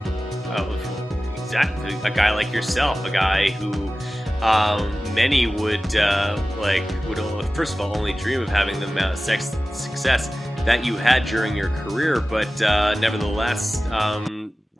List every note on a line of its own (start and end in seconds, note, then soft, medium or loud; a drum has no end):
0.00 4.22 D#5 medium
0.00 8.43 F#5 medium
0.05 0.15 B1 loud
0.05 0.42 F#3 loud
0.05 0.42 B3 medium
0.05 0.42 D#4 medium
0.05 0.42 F#4 loud
0.05 0.32 F#4 medium
0.05 0.32 A#4 medium
0.05 4.22 B4 medium
0.05 4.22 D#6 medium
0.05 kick loud
0.05 closed hi-hat medium
0.05 cabasa soft
0.19 closed hi-hat soft
0.19 cabasa soft
0.32 0.41 B2 loud
0.32 open hi-hat loud
0.32 cabasa medium
0.45 0.55 B2 loud
0.45 0.81 F#3 medium
0.45 0.81 B3 medium
0.45 0.81 D#4 medium
0.45 0.62 F#4 medium
0.45 0.81 F#4 medium
0.45 0.62 A#4 medium
0.45 closed hi-hat soft
0.45 cabasa soft
0.58 0.78 B1 loud
0.58 kick loud
0.58 snare loud
0.58 clap loud
0.58 closed hi-hat medium
0.58 cabasa soft
0.71 0.98 F#4 medium
0.71 0.98 A#4 medium
0.71 closed hi-hat soft
0.84 0.94 B2 loud
0.84 0.98 F#3 medium
0.84 0.98 B3 medium
0.84 0.98 D#4 medium
0.84 0.98 F#4 loud
0.84 open hi-hat loud
0.84 cabasa medium
0.98 1.07 B2 loud
0.98 closed hi-hat soft
0.98 cabasa soft
1.10 1.30 B1 medium
1.10 1.34 F#3 loud
1.10 1.34 B3 medium
1.10 1.34 D#4 medium
1.10 1.34 G#4 loud
1.10 kick loud
1.10 closed hi-hat medium
1.10 cabasa soft
1.24 closed hi-hat soft
1.24 cabasa soft
1.37 1.47 B2 medium
1.37 1.50 F#3 medium
1.37 1.50 B3 medium
1.37 1.50 D#4 medium
1.37 1.50 F#4 medium
1.37 open hi-hat loud
1.37 cabasa medium
1.50 1.60 B2 medium
1.50 closed hi-hat soft
1.50 cabasa soft
1.63 1.73 B1 medium
1.63 kick loud
1.63 snare loud
1.63 clap loud
1.63 closed hi-hat medium
1.63 cabasa soft
1.76 2.13 F#3 medium
1.76 2.13 B3 medium
1.76 2.13 D#4 medium
1.76 2.13 F#4 loud
1.76 closed hi-hat soft
1.76 high tom medium
1.76 cabasa soft
1.90 1.99 B2 medium
1.90 open hi-hat loud
1.90 cabasa medium
2.03 2.13 B2 loud
2.03 closed hi-hat soft
2.03 cabasa soft
2.16 2.26 B1 loud
2.16 2.52 F#3 loud
2.16 2.52 B3 medium
2.16 2.52 D#4 medium
2.16 2.42 D#4 medium
2.16 2.52 F#4 loud
2.16 2.42 B4 medium
2.16 kick loud
2.16 closed hi-hat medium
2.16 cabasa soft
2.29 closed hi-hat soft
2.29 cabasa soft
2.42 2.52 B2 loud
2.42 open hi-hat loud
2.42 cabasa medium
2.55 2.65 B2 loud
2.55 2.92 F#3 medium
2.55 2.92 B3 medium
2.55 2.73 D#4 medium
2.55 2.92 D#4 medium
2.55 2.92 F#4 medium
2.55 2.73 B4 medium
2.55 closed hi-hat soft
2.55 cabasa soft
2.68 2.88 B1 loud
2.68 kick loud
2.68 snare loud
2.68 clap loud
2.68 closed hi-hat medium
2.68 cabasa soft
2.82 3.08 A#4 medium
2.82 3.08 C#5 medium
2.82 closed hi-hat soft
2.82 high tom medium
2.82 cabasa soft
2.95 3.05 B2 loud
2.95 3.08 F#3 medium
2.95 3.08 B3 medium
2.95 3.08 D#4 medium
2.95 3.08 F#4 medium
2.95 open hi-hat loud
2.95 cabasa medium
3.08 3.18 B2 loud
3.08 closed hi-hat soft
3.08 cabasa soft
3.21 3.31 B1 medium
3.21 3.44 F#3 loud
3.21 3.44 B3 medium
3.21 3.44 D#4 medium
3.21 3.44 G#4 loud
3.21 kick loud
3.21 closed hi-hat medium
3.21 cabasa soft
3.34 closed hi-hat soft
3.34 high tom medium
3.34 cabasa soft
3.47 3.57 B2 loud
3.47 open hi-hat loud
3.47 cabasa medium
3.61 3.70 B2 loud
3.61 closed hi-hat soft
3.61 cabasa soft
3.74 3.84 B1 medium
3.74 kick loud
3.74 snare loud
3.74 clap loud
3.74 closed hi-hat medium
3.74 high tom medium
3.74 cabasa soft
3.87 4.23 F#3 medium
3.87 4.23 B3 medium
3.87 4.23 D#4 medium
3.87 4.23 F#4 medium
3.87 closed hi-hat soft
3.87 cabasa soft
4.00 4.10 B2 medium
4.00 open hi-hat loud
4.00 cabasa medium
4.13 4.23 B2 medium
4.13 closed hi-hat soft
4.13 cabasa soft
4.26 4.36 F#1 loud
4.26 4.63 F#3 medium
4.26 4.63 A#3 medium
4.26 4.63 C#4 medium
4.26 4.63 F#4 loud
4.26 4.53 A#4 medium
4.26 8.43 A#4 medium
4.26 8.44 C#5 medium
4.26 4.53 C#5 medium
4.26 10.54 C#6 medium
4.26 kick loud
4.26 closed hi-hat medium
4.26 cabasa soft
4.40 closed hi-hat soft
4.40 cabasa soft
4.53 4.63 F#2 loud
4.53 open hi-hat loud
4.53 cabasa medium
4.66 4.76 F#2 loud
4.66 5.02 F#3 medium
4.66 5.02 A#3 medium
4.66 5.02 C#4 medium
4.66 5.02 F#4 medium
4.66 4.83 A#4 medium
4.66 4.83 C#5 medium
4.66 closed hi-hat soft
4.66 cabasa soft
4.79 4.99 F#1 loud
4.79 kick loud
4.79 snare loud
4.79 clap loud
4.79 closed hi-hat medium
4.79 cabasa soft
4.92 5.19 A#4 medium
4.92 5.19 C#5 medium
4.92 closed hi-hat soft
5.05 5.15 F#2 loud
5.05 5.19 F#3 medium
5.05 5.19 A#3 medium
5.05 5.19 C#4 medium
5.05 5.19 F#4 medium
5.05 open hi-hat loud
5.05 cabasa medium
5.18 5.28 F#2 loud
5.18 closed hi-hat soft
5.18 cabasa soft
5.32 5.51 F#1 medium
5.32 5.55 F#3 loud
5.32 5.55 A#3 medium
5.32 5.55 C#4 medium
5.32 5.55 G#4 loud
5.32 kick loud
5.32 closed hi-hat medium
5.32 cabasa soft
5.45 closed hi-hat soft
5.45 cabasa soft
5.58 5.68 F#2 medium
5.58 5.71 F#3 medium
5.58 5.71 A#3 medium
5.58 5.71 C#4 medium
5.58 5.71 F#4 medium
5.58 open hi-hat loud
5.58 cabasa medium
5.71 5.81 F#2 medium
5.71 closed hi-hat soft
5.71 cabasa soft
5.84 5.94 F#1 loud
5.84 kick loud
5.84 snare loud
5.84 clap loud
5.84 closed hi-hat medium
5.84 cabasa soft
5.98 6.34 F#3 medium
5.98 6.34 A#3 medium
5.98 6.34 C#4 medium
5.98 6.34 F#4 loud
5.98 closed hi-hat soft
5.98 high tom medium
5.98 cabasa soft
6.11 6.21 F#2 medium
6.11 open hi-hat loud
6.11 cabasa medium
6.24 6.34 F#2 loud
6.24 closed hi-hat soft
6.24 cabasa soft
6.37 6.47 F#1 loud
6.37 6.73 F#3 medium
6.37 6.73 A#3 medium
6.37 6.73 C#4 medium
6.37 6.63 F#4 medium
6.37 6.73 F#4 loud
6.37 6.63 A#4 medium
6.37 kick loud
6.37 closed hi-hat medium
6.37 cabasa soft
6.50 closed hi-hat soft
6.50 cabasa soft
6.63 6.73 F#2 loud
6.63 open hi-hat loud
6.63 cabasa medium
6.76 6.86 F#2 loud
6.76 7.13 F#3 medium
6.76 7.13 A#3 medium
6.76 7.13 C#4 medium
6.76 6.94 F#4 medium
6.76 7.13 F#4 medium
6.76 6.94 A#4 medium
6.76 closed hi-hat soft
6.76 cabasa soft
6.90 7.09 F#1 loud
6.90 kick loud
6.90 snare loud
6.90 clap medium
6.90 closed hi-hat medium
6.90 cabasa soft
7.03 7.29 F#4 medium
7.03 7.29 A#4 medium
7.03 closed hi-hat soft
7.03 high tom medium
7.16 7.26 F#2 loud
7.16 7.29 F#3 medium
7.16 7.29 A#3 medium
7.16 7.29 C#4 medium
7.16 7.29 F#4 loud
7.16 open hi-hat loud
7.16 cabasa medium
7.29 7.39 F#2 loud
7.29 closed hi-hat soft
7.29 cabasa soft
7.42 7.52 F#1 medium
7.42 7.65 F#3 loud
7.42 7.65 A#3 medium
7.42 7.65 C#4 medium
7.42 7.65 G#4 loud
7.42 kick loud
7.42 closed hi-hat medium
7.42 cabasa soft
7.55 closed hi-hat soft
7.55 high tom medium
7.55 cabasa soft
7.69 7.78 F#2 loud
7.69 7.82 F#3 medium
7.69 7.82 A#3 medium
7.69 7.82 C#4 medium
7.69 7.82 F#4 medium
7.69 open hi-hat loud
7.69 cabasa medium
7.82 7.92 F#2 loud
7.82 closed hi-hat soft
7.82 cabasa soft
7.95 8.15 F#1 loud
7.95 kick loud
7.95 snare loud
7.95 clap loud
7.95 closed hi-hat loud
7.95 high tom medium
7.95 cabasa soft
8.08 8.44 F#3 medium
8.08 8.44 A#3 medium
8.08 8.44 C#4 medium
8.08 8.44 F#4 loud
8.08 closed hi-hat soft
8.08 cabasa soft
8.21 8.31 F#2 medium
8.21 open hi-hat loud
8.21 cabasa medium
8.34 8.44 F#2 medium
8.34 closed hi-hat soft
8.34 cabasa soft
8.47 8.57 C#2 loud
8.47 8.84 F3 loud
8.47 8.84 G#3 medium
8.47 8.84 C#4 medium
8.47 8.74 F4 medium
8.47 8.84 F4 loud
8.47 12.64 G#4 medium
8.47 8.74 G#4 medium
8.47 12.64 C#5 medium
8.47 12.64 F5 medium
8.47 kick loud
8.47 closed hi-hat loud
8.47 cabasa soft
8.61 closed hi-hat soft
8.61 cabasa soft
8.74 8.84 C#3 loud
8.74 open hi-hat loud
8.74 cabasa medium
8.87 8.97 C#3 loud
8.87 9.23 F3 medium
8.87 9.23 G#3 medium
8.87 9.23 C#4 medium
8.87 9.05 F4 medium
8.87 9.23 F4 medium
8.87 9.05 G#4 medium
8.87 closed hi-hat soft
8.87 cabasa soft
9.00 9.20 C#2 loud
9.00 kick loud
9.00 snare loud
9.00 clap loud
9.00 closed hi-hat loud
9.00 cabasa soft
9.13 9.40 F4 medium
9.13 9.40 G#4 medium
9.13 closed hi-hat soft
9.26 9.36 C#3 loud
9.26 9.40 F3 medium
9.26 9.40 G#3 medium
9.26 9.40 C#4 medium
9.26 9.40 F4 loud
9.26 open hi-hat loud
9.26 cabasa medium
9.40 9.50 C#3 loud
9.40 closed hi-hat soft
9.40 cabasa soft
9.53 9.72 C#2 medium
9.53 9.76 F3 loud
9.53 9.76 G#3 medium
9.53 9.76 C#4 medium
9.53 9.76 G#4 loud
9.53 kick loud
9.53 closed hi-hat medium
9.53 cabasa soft
9.66 closed hi-hat soft
9.66 cabasa soft
9.79 9.89 C#3 medium
9.79 9.92 F3 medium
9.79 9.92 G#3 medium
9.79 9.92 C#4 medium
9.79 9.92 F4 medium
9.79 open hi-hat loud
9.79 cabasa medium
9.92 10.02 C#3 medium
9.92 closed hi-hat soft
9.92 cabasa soft
10.05 10.15 C#2 medium
10.05 kick loud
10.05 snare loud
10.05 clap loud
10.05 closed hi-hat loud
10.05 cabasa soft
10.19 10.55 F3 medium
10.19 10.55 G#3 medium
10.19 10.55 C#4 medium
10.19 10.55 F4 medium
10.19 closed hi-hat soft
10.19 high tom medium
10.19 cabasa soft
10.32 10.42 C#3 medium
10.32 open hi-hat loud
10.32 cabasa medium
10.45 10.55 C#3 loud
10.45 closed hi-hat soft
10.45 cabasa soft
10.58 10.68 C#2 loud
10.58 10.94 F3 medium
10.58 10.94 G#3 medium
10.58 10.94 C#4 medium
10.58 10.84 F4 medium
10.58 10.94 F4 loud
10.58 10.84 G#4 medium
10.58 12.66 D#6 medium
10.58 kick loud
10.58 closed hi-hat loud
10.58 cabasa soft
10.71 closed hi-hat soft
10.71 cabasa soft
10.84 10.94 C#3 loud
10.84 open hi-hat loud
10.84 cabasa medium
10.97 11.07 C#3 loud
10.97 11.34 F3 medium
10.97 11.34 G#3 medium
10.97 11.15 C#4 medium
10.97 11.34 C#4 medium
10.97 11.34 F4 medium
10.97 11.15 F4 medium
10.97 closed hi-hat soft
10.97 cabasa soft
11.11 11.30 C#2 loud
11.11 kick loud
11.11 snare loud
11.11 clap loud
11.11 closed hi-hat loud
11.11 cabasa soft
11.24 11.50 B3 medium
11.24 11.50 D#4 medium
11.24 closed hi-hat soft
11.24 high tom medium
11.37 11.47 C#3 loud
11.37 11.50 F3 medium
11.37 11.50 G#3 medium
11.37 11.50 C#4 medium
11.37 11.50 F4 medium
11.37 open hi-hat loud
11.37 cabasa medium
11.50 11.60 C#3 loud
11.50 kick medium
11.50 closed hi-hat soft
11.50 cabasa soft
11.63 11.73 C#2 medium
11.63 11.86 F3 loud
11.63 11.86 G#3 medium
11.63 11.86 C#4 medium
11.63 11.86 G#4 loud
11.63 kick loud
11.63 closed hi-hat loud
11.63 cabasa soft
11.76 closed hi-hat soft
11.76 high tom medium
11.76 cabasa soft
11.89 11.99 C#3 loud
11.89 open hi-hat loud
11.89 cabasa medium
12.03 12.13 C#3 loud
12.03 snare soft
12.03 closed hi-hat soft
12.03 cabasa soft
12.16 12.26 C#2 medium
12.16 kick loud
12.16 snare loud
12.16 clap loud
12.16 closed hi-hat loud
12.16 high tom medium
12.16 cabasa soft
12.29 12.65 F3 medium
12.29 12.65 G#3 medium
12.29 12.65 C#4 medium
12.29 12.65 F4 medium
12.29 closed hi-hat soft
12.29 cabasa soft
12.42 12.52 C#3 medium
12.42 open hi-hat loud
12.42 cabasa medium
12.55 12.65 C#3 medium
12.55 closed hi-hat soft
12.55 cabasa soft
12.68 12.78 G#1 loud
12.68 13.05 G#3 loud
12.68 13.05 B3 medium
12.68 12.95 B3 medium
12.68 13.05 D#4 medium
12.68 13.05 F#4 loud
12.68 14.28 G#4 medium
12.68 12.95 G#4 medium
12.68 14.28 D#5 medium
12.68 14.28 F#5 medium
12.68 14.28 B5 medium
12.68 kick loud
12.68 closed hi-hat loud
12.68 cabasa soft
12.82 closed hi-hat soft
12.82 cabasa soft
12.95 13.05 G#2 loud
12.95 open hi-hat loud
12.95 cabasa medium
13.08 13.18 G#2 loud
13.08 13.44 G#3 medium
13.08 13.44 B3 medium
13.08 13.26 B3 medium
13.08 13.44 D#4 medium
13.08 13.44 F#4 medium
13.08 13.26 G#4 medium
13.08 closed hi-hat soft
13.08 cabasa soft
13.21 13.41 G#1 loud
13.21 kick loud
13.21 snare loud
13.21 clap loud
13.21 closed hi-hat loud
13.21 cabasa soft
13.34 13.61 B3 medium
13.34 13.61 G#4 medium
13.34 closed hi-hat soft
13.47 13.57 G#2 loud
13.47 13.61 G#3 medium
13.47 13.61 B3 medium
13.47 13.61 D#4 medium
13.47 13.61 F#4 loud
13.47 open hi-hat loud
13.47 cabasa medium
13.61 13.71 G#2 loud
13.61 closed hi-hat soft
13.61 cabasa soft
13.74 13.93 G#1 medium
13.74 13.97 G#3 loud
13.74 13.97 B3 medium
13.74 13.97 D#4 medium
13.74 13.97 G#4 loud
13.74 kick loud
13.74 closed hi-hat loud
13.74 cabasa soft
13.87 closed hi-hat soft
13.87 cabasa soft
14.00 14.10 G#2 medium
14.00 14.13 G#3 medium
14.00 14.13 B3 medium
14.00 14.13 D#4 medium
14.00 14.13 F#4 medium
14.00 open hi-hat loud
14.00 cabasa medium
14.13 14.23 G#2 medium
14.13 closed hi-hat soft
14.13 cabasa soft